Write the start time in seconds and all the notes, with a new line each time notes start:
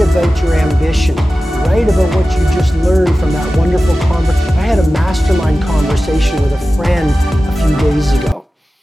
Already playing: D3 F#3 A3 E4
0.00 D2 A3 E4 F#4 D5 E5
0.12 closed hi-hat, shaker
0.23 D2, kick, clap, closed hi-hat, ride, shaker
0.35 A3 E4 F#4 D5 F#5, closed hi-hat, shaker
0.47 D2, open hi-hat
0.59 closed hi-hat, shaker
0.70 D2 A3 E4 F#4 D5 F#5, kick, closed hi-hat, ride, shaker
0.82 D2, closed hi-hat, shaker
0.93 D2 D3 F#3 A3 E4, open hi-hat
1.06 closed hi-hat, shaker
1.18 D2, kick, clap, closed hi-hat, ride, shaker
1.29 A3 E4 F#4 D5 F#5, closed hi-hat, shaker
1.41 A1, open hi-hat
1.53 closed hi-hat, shaker
1.64 D2 D3 F#3 A3 E4 F#4 D5 F#5, kick, closed hi-hat, ride, shaker
1.77 shaker
1.88 D2 A3 E4 F#4 D5 E5, open hi-hat
2.01 closed hi-hat, shaker
2.12 D2, kick, clap, closed hi-hat, ride, shaker
2.24 A3 E4 F#4 D5 F#5, closed hi-hat, shaker
2.36 D2, open hi-hat
2.48 closed hi-hat, shaker
2.59 D2 A3 E4 F#4 D5 F#5, kick, closed hi-hat, ride, shaker
2.71 D2, closed hi-hat, shaker
2.83 D2 D3 F#3 A3 E4, open hi-hat
2.95 closed hi-hat, shaker
3.07 D2, kick, clap, closed hi-hat, ride, shaker
3.18 A3 E4 F#4 D5 F#5, closed hi-hat, shaker
3.30 A1, open hi-hat
3.42 closed hi-hat, shaker
3.53 D2 D3 F#3 A3 E4 F#4 D5 F#5, kick, closed hi-hat, ride, shaker
3.66 shaker
3.78 D2 A3 E4 F#4 D5 E5, open hi-hat
3.90 closed hi-hat, shaker
4.01 D2, kick, clap, closed hi-hat, ride, shaker
4.13 A3 E4 F#4 D5 F#5, closed hi-hat, shaker
4.25 D2, open hi-hat
4.37 closed hi-hat, shaker
4.48 D2 A3 E4 F#4 D5 F#5, kick, closed hi-hat, ride, shaker
4.60 D2, closed hi-hat, shaker
4.72 D2 D3 F#3 A3 E4, open hi-hat
4.84 closed hi-hat, shaker
4.96 D2, kick, clap, closed hi-hat, ride, shaker
5.07 A3 E4 F#4 D5 F#5, closed hi-hat, shaker
5.19 D2, open hi-hat
5.31 closed hi-hat, shaker
5.42 G1 G2 D3 G3 B3 D4 G4 D5 G5, kick, closed hi-hat, ride, shaker
5.55 shaker
5.67 G1 B3 D4 G4 D5 E5, open hi-hat
5.78 closed hi-hat, shaker
5.90 G1, kick, clap, closed hi-hat, ride, shaker
6.02 B3 D4 G4 D5 G5, closed hi-hat, shaker
6.14 G1, open hi-hat
6.26 closed hi-hat, shaker
6.37 G1 B3 D4 G4 D5 G5, kick, closed hi-hat, ride, shaker
6.49 G1, closed hi-hat, shaker
6.61 G1 G2 D3 G3 B3 G4, open hi-hat
6.73 closed hi-hat, shaker
6.85 G1, kick, clap, closed hi-hat, ride, shaker
6.96 B3 D4 G4 D5 G5, closed hi-hat, shaker
7.08 D2, open hi-hat
7.20 closed hi-hat, shaker
7.31 G1 G2 D3 G3 B3 D4 G4 D5 G5, kick, closed hi-hat, ride, shaker
7.44 shaker
7.55 G1 B3 D4 G4 D5 E5, open hi-hat
7.67 closed hi-hat, shaker
7.79 G1, kick, clap, closed hi-hat, ride, shaker
7.91 B3 D4 G4 D5 G5, closed hi-hat, shaker
8.03 G1, open hi-hat
8.15 closed hi-hat, shaker
8.26 G1 B3 D4 G4 D5 G5, kick, closed hi-hat, ride, shaker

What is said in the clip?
about your ambitions, write about what you just learned from that wonderful conversation. I had a mastermind conversation with a friend a few days ago.